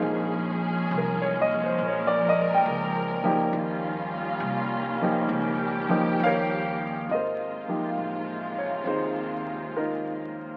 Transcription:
Already playing: F3 A#3 C#4 D#4 G#4
0.02 A#1 F3 G#3 A#3 G#4
0.91 C2
0.98 A#4
1.22 C#5
1.41 D#5
1.64 C5
1.77 A#1 A#4
1.87 C#5
2.07 D5
2.29 D#5
2.54 G5
2.66 C#2
3.24 F3 A#3 D#4 G4
3.53 D#2 D#3 G3 A#3 C#4 F4
4.40 C2
5.02 F3 A#3 D#4 G4
5.29 C#2 G4
5.89 F3 A#3 D#4 G4
6.20 D#2 F5
6.25 A#4 C#5
7.09 G#1 C3 D#3 G#3 A#3 F4 D#5
7.14 A#4 C5
7.68 F3 A#3 D#4 G4
7.97 A1
8.58 C#5
8.83 D#2 C4 F4 G#4 C5
8.88 D#4 F4
9.76 D#4 F4 A#4

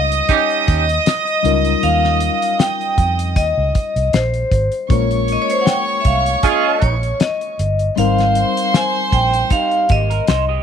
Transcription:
Already playing: C#2 G3 C#4 D#4 F4 A#4 D#5 D#6
0.12 closed hi-hat
0.29 C#4 D#4 G4, kick, closed hi-hat
0.50 closed hi-hat
0.68 D#2, kick, closed hi-hat
0.89 closed hi-hat
1.06 D#5, snare, closed hi-hat
1.27 closed hi-hat
1.43 C#2 G3 C#4 D#4 F4 A#4, closed hi-hat
1.65 closed hi-hat
1.83 D#2 F5, closed hi-hat
2.04 snare
2.20 closed hi-hat
2.42 closed hi-hat
2.59 G5, snare, closed hi-hat
2.81 closed hi-hat
2.98 F2, kick, closed hi-hat
3.19 closed hi-hat
3.36 D#2 D#5, kick, closed hi-hat
3.57 C#2
3.75 kick, closed hi-hat
3.96 C2, closed hi-hat
4.13 A#1 C5, snare, closed hi-hat
4.34 closed hi-hat
4.52 G#1, kick, closed hi-hat
4.72 closed hi-hat
4.89 A#1 G#3 A#3 C#4 F4 A#4 C#5 C#6, kick, closed hi-hat
5.11 closed hi-hat
5.28 closed hi-hat
5.32 D#5
5.42 C#5
5.50 C5, closed hi-hat
5.59 C#5 F#5
5.66 G5, snare, closed hi-hat
6.01 E5
6.05 C2 F5, kick, closed hi-hat
6.26 closed hi-hat
6.43 C#4 F4 G#4 D#5, kick, closed hi-hat
6.82 A#1 C#5, kick, closed hi-hat
7.03 closed hi-hat
7.20 D#5, snare, closed hi-hat
7.41 closed hi-hat
7.59 G1, closed hi-hat
7.79 closed hi-hat
7.96 G#1 G3 C4 D#4 A#4 C5 F5 C6, closed hi-hat
8.18 snare, closed hi-hat
8.35 closed hi-hat
8.57 closed hi-hat
8.74 G#5, snare, closed hi-hat
9.12 A#1 G5, kick, closed hi-hat
9.34 closed hi-hat
9.50 G3 D#4 F5, kick, closed hi-hat
9.71 closed hi-hat
9.89 G#1 A#3 G4 D#5, kick, closed hi-hat
10.10 A#4, closed hi-hat
10.27 C2 D#4 C5, snare, closed hi-hat
10.49 G4 D#5

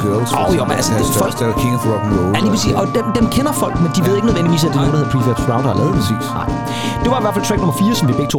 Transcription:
Already playing: A#2 A#3 D4
0.12 snare
0.19 A#3
0.28 C4, snare
0.45 D4, concert bass drum, snare
0.59 F4
0.63 D4, snare
0.81 D#4, snare
0.96 F4 G4
1.03 concert bass drum, snare
1.21 snare
1.26 D4
1.35 D#4
1.53 F4, concert bass drum, snare
1.82 D#4, snare
1.89 D#4
2.03 snare
2.07 D4
2.12 concert bass drum, snare
2.32 C4 F4
2.44 C4
2.48 snare
2.53 F4
2.57 D#4
2.62 D4
2.67 concert bass drum, snare
2.85 snare
3.00 C4
3.19 D4, concert bass drum, snare
3.39 snare
3.46 D#4
3.55 F4, snare
3.69 D4 G4
3.75 concert bass drum, snare
4.01 C4, snare
4.08 C4
4.20 snare
4.26 D4, concert bass drum, snare
4.46 D#4, snare
4.64 F4, snare
4.70 F4 G4
4.77 D#4
4.82 D4, concert bass drum, snare
5.03 snare
5.15 F4
5.19 C4, snare
5.37 D4, concert bass drum, snare
5.57 snare
5.65 D#4
5.72 F4, snare
5.92 D4, concert bass drum, snare
6.21 snare
6.29 C4
6.36 D4, snare
6.40 C4
6.46 A#3, concert bass drum, snare
6.67 snare
6.84 snare
7.02 concert bass drum, snare
7.20 snare
7.39 snare
7.57 C5, concert bass drum, snare
7.75 snare
7.93 A#4, snare
8.04 D#5
8.11 D5, snare

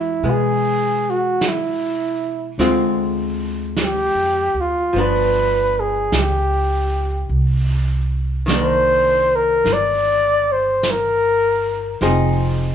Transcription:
Already playing: E2 E3 G#3 B3 E4
0.23 B2 G#3 B3, brush sweep
0.31 G#4
1.10 F#4
1.41 brush sweep, snare, hi-hat pedal
1.48 E4
2.58 D2 D3 G#3 C4 F4, brush sweep, snare
3.77 brush sweep, snare, hi-hat pedal
3.84 G4
4.15 F2
4.54 D2
4.61 F4
4.93 G1 F3 B3, brush sweep
4.98 D4 B4
5.80 G#4
6.12 C#2, brush sweep, snare, hi-hat pedal
6.19 G4
7.29 C2, brush sweep
8.46 D#3 A#3, brush sweep, snare, hi-hat pedal
8.51 D4
8.56 C5
9.36 A#4
9.64 G1, brush sweep, snare
9.73 D5
10.52 C5
10.83 brush sweep, snare, hi-hat pedal
10.91 A#4
12.01 F1 F3 C4 D#4 G#4, brush sweep, snare

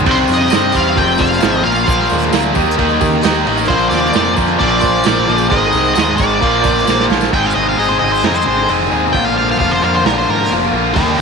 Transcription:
0.06 C2 C3 G3 C4 D#4 G4 C5, kick, crash, tambourine
0.11 C5
0.17 tambourine
0.28 F2 D#4 G4 C5, tambourine, crash
0.34 D#5
0.50 G2 C3 G3 C4 D#4 G4 C5, snare, tambourine, crash
0.61 tambourine
0.72 E2 C3 G3 C4 D#4 G4 C5, kick, tambourine, crash
0.77 F5
0.84 tambourine
0.95 F1 F2 C3 F3 F4 G#4 C5 G5, kick, tambourine, crash
1.07 tambourine
1.18 F1 F4 G#4 D5 F5, kick, tambourine, crash
1.41 G#1 F2 C3 F3 F4 G#4 C5, snare, tambourine, crash
1.52 tambourine
1.64 A#1 A#2 F3 A#3 F4 A#4 D5 F5, tambourine, crash
1.75 tambourine
1.87 A#1 A#2 F3 A#3, kick, tambourine, crash
1.98 tambourine
2.09 D#2 F4 A#4 D5, snare, tambourine, crash
2.22 snare, tambourine
2.31 D2 A#2 F3 A#3 F4 A#4 D5, snare, tambourine, crash
2.44 tambourine
2.54 D#2 D#3 A#3 D#4 G4 A#4 D#5, kick, tambourine, crash
2.78 D#2 D#3 A#3 D#4, kick, tambourine, crash
2.88 tambourine
3.01 D#2 G4 A#4 D#5, kick, tambourine, crash
3.23 D#2 D#3 A#3 D#4 G4 A#4 D#5, snare, tambourine, crash
3.35 tambourine
3.45 A1 D#3 A#3 D#4 G4 A#4 D#5, crash
3.57 tambourine
3.67 A#1 A#2 F3 A#3 F4 A#4 C5 D5, kick, crash
3.79 tambourine
3.89 D#2 F4 A#4 D5 F5, snare, tambourine, crash
4.02 snare, tambourine
4.12 F2 A#2 F3 A#3 F4 A#4 D5, snare, tambourine, crash
4.34 F2 A#2 F3 A#3 F4 A#4 D5, kick, tambourine, crash
4.58 A#1 A#2 F3 A#3 F4 A#4 D5, kick, tambourine, crash
4.70 tambourine
4.81 A#1 F4 A#4 D5, kick, tambourine, crash
5.03 A#1 A#2 F3 A#3 F4 A#4 F5, snare, tambourine, crash
5.26 A#1 A#2 F3 A#3 F4 A#4 D5, tambourine, crash
5.38 tambourine
5.50 G#1 G#2 D#3 G#3 G#4 A#4 C5 D#5, kick, crash
5.62 tambourine
5.73 C2 G#4 A#4 C5, snare, tambourine, crash
5.85 tambourine
5.95 D#2 G#2 D#3 G#3 G#4 A#4 C5 D#5, snare, tambourine, crash
6.17 G#1 G#2 D#3 G#3 G#4 A#4 D5, kick, tambourine, crash
6.29 tambourine
6.41 A#1 A#2 F3 A#3 F4 A#4 D5, kick, tambourine, crash
6.61 A#1 F4 A#4 D5, kick, tambourine, crash
6.75 tambourine
6.85 A#1 A#2 F3 A#3 F4 A#4 C5, snare, tambourine
7.00 snare
7.08 A#1 A#2 F3 A#3 F4 A#4 D5, snare, tambourine
7.21 snare, tambourine
7.33 G#1 G#2 D#3 G#3 C4 D#4 G#4 G5, kick, crash
7.46 F5
7.54 G#1 G#3 C4 D#4 G#4 D#5
7.69 F5
7.76 G#1 G#3 C4 D#4 G#4 D#5, open hi-hat
7.89 C5
7.99 G#1 G#2 D#3 G#3 C4 D#4 G#4 D#5
8.12 C5
8.23 F2 G#2 D#3 G#3 C4 D#4 G#4 A#4, snare, open hi-hat
8.35 C5
8.46 G#1 G#3 C4 D#4 G#4 C5
8.68 F1 G#2 D#3 G#3 C4 D#4 G#4, open hi-hat
8.91 D#2 G#3 C4 D#4 G#4
9.13 A#1 A#2 D3 F3 A#3 F4 G5, kick, open hi-hat
9.25 F5
9.37 F3 A#3 F4 F5
9.51 F5
9.59 F1 D3 F3 A#3 F4 F5, kick, open hi-hat
9.71 C5
9.82 F2 A#2 D3 F3 A#3 F4 F5
9.95 C5
10.04 A#1 A#2 D3 F3 A#3 F4 A#4, snare, open hi-hat
10.18 C5
10.29 G#2 F3 A#3 F4 A#4
10.51 F1 A#2 D3 F3 A#3 F4, open hi-hat
10.72 A#1 A#3 F4
10.77 F3
10.94 D#2 D#3 G3 G4 D#5, kick, open hi-hat
10.99 A#3 D#4

